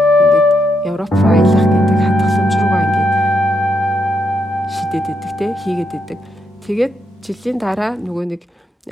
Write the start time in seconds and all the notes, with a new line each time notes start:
Already playing: D2 D3 A3 C4 E4 F#4 D5
1.11 G2
1.17 D3
1.24 A3 G5
1.30 B3
1.36 F#3